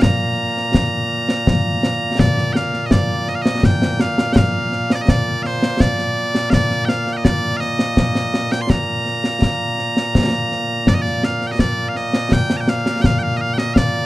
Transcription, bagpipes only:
0.00 14.05 A#2 medium
0.00 14.05 A#3 medium
0.00 2.20 A#5 medium
2.20 2.53 D5 medium
2.53 2.86 F5 medium
2.53 2.57 G5 medium
2.86 2.92 D#5 medium
2.92 3.29 D5 medium
3.29 3.35 D#5 medium
3.35 3.42 F5 medium
3.42 3.65 D#5 medium
3.65 4.01 G5 medium
4.01 4.33 F5 medium
4.33 4.37 G5 medium
4.37 4.92 F5 medium
4.92 5.02 D5 medium
4.92 4.95 D#5 medium
5.02 5.10 D#5 medium
5.10 5.43 D5 medium
5.43 5.81 C5 medium
5.43 5.46 F5 medium
5.81 6.50 D5 medium
6.50 6.85 D5 medium
6.50 6.54 F5 medium
6.85 7.13 F5 loud
6.85 6.89 G5 loud
7.13 7.25 D#5 medium
7.13 7.17 G5 medium
7.25 7.57 D5 medium
7.57 8.52 D#5 loud
7.57 7.60 F5 loud
8.52 8.61 G5 loud
8.61 8.70 C6 medium
8.70 10.88 A#5 loud
10.88 10.94 D5 medium
10.94 11.02 D#5 medium
11.02 11.24 D5 medium
11.24 11.47 F5 medium
11.47 11.51 G5 medium
11.51 11.60 D#5 medium
11.60 11.89 D5 medium
11.89 11.96 F5 medium
11.96 12.33 D#5 medium
12.33 12.57 G5 loud
12.57 12.69 G5 medium
12.57 12.60 A#5 medium
12.69 13.02 F5 medium
13.02 13.06 G5 loud
13.06 13.19 F5 loud
13.19 13.23 G5 medium
13.23 13.37 F5 loud
13.37 13.41 D#5 medium
13.41 13.54 F5 loud
13.54 13.58 G5 medium
13.58 13.74 D#5 medium
13.74 14.05 D5 medium
13.74 13.77 F5 medium

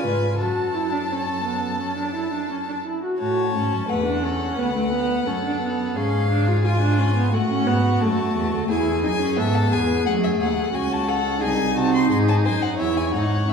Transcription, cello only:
0.04 0.41 G#2 medium
0.39 2.84 F#2 medium
3.19 3.55 A2 medium
3.54 3.71 G#2 medium
3.71 3.78 F#2 medium
3.89 4.56 E2 medium
4.58 5.25 D2 medium
5.27 5.97 F#2 medium
5.96 7.35 G#2 medium
7.33 7.66 A2 medium
7.67 8.00 G#2 medium
8.02 8.35 F#2 medium
8.36 8.52 E2 medium
8.53 8.69 D2 medium
8.70 9.05 E2 medium
9.04 9.40 F#2 medium
9.39 9.72 G#2 medium
9.73 10.06 E2 medium
10.06 10.40 F#2 medium
10.40 10.74 D#2 medium
10.74 11.44 C#2 medium
11.43 11.77 C2 medium
11.77 12.10 C3 medium
12.11 12.45 G#2 medium
12.46 12.81 F#2 medium
12.80 13.16 E2 medium
13.14 13.48 G#2 medium
13.49 13.53 A2 medium

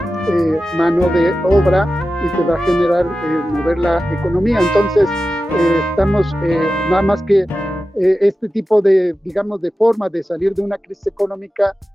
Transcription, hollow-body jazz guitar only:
0.00 0.28 G#3 medium
0.00 0.28 C4 medium
0.00 0.28 F4 medium
0.00 0.28 A#4 medium
1.01 1.51 G#3 medium
1.01 1.50 C4 medium
1.01 1.50 F4 medium
1.01 1.52 A#4 medium
1.51 1.81 D3 medium
1.51 1.81 C4 medium
1.51 1.81 F4 medium
1.51 1.81 G#4 medium
2.33 2.49 G3 medium
2.33 2.49 B3 medium
2.33 2.49 F4 medium
2.33 2.49 G#4 medium
3.83 4.47 D#3 medium
3.83 4.47 A#3 medium
3.83 4.47 D4 medium
5.51 5.81 D#3 medium
5.51 5.81 A#3 medium
5.51 5.81 D4 medium
6.50 6.80 D#3 medium
6.50 6.81 A#3 medium
6.50 6.81 D4 medium
7.50 7.80 D#3 medium
7.50 7.80 A#3 medium
7.50 7.80 D4 medium

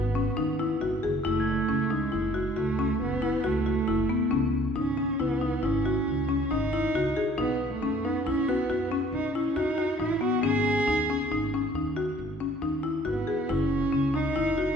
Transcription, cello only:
0.00 0.82 B3 medium
1.25 1.92 A3 medium
1.91 2.59 G#3 medium
2.57 3.01 A3 medium
3.01 3.48 B3 medium
3.46 4.33 A3 medium
4.77 5.21 C#4 medium
5.20 5.66 B3 medium
5.64 6.52 C#4 medium
6.50 7.16 D#4 medium
7.38 7.68 B3 medium
7.73 8.06 A3 medium
8.04 8.26 B3 medium
8.26 8.50 C#4 medium
8.48 8.91 B3 medium
9.14 9.34 D#4 medium
9.36 9.58 C#4 medium
9.57 10.00 D#4 medium
10.00 10.21 E4 medium
10.22 10.43 F#4 medium
10.44 11.27 G#4 medium
13.08 13.52 B3 medium
13.51 14.17 C#4 medium
14.16 14.76 D#4 medium

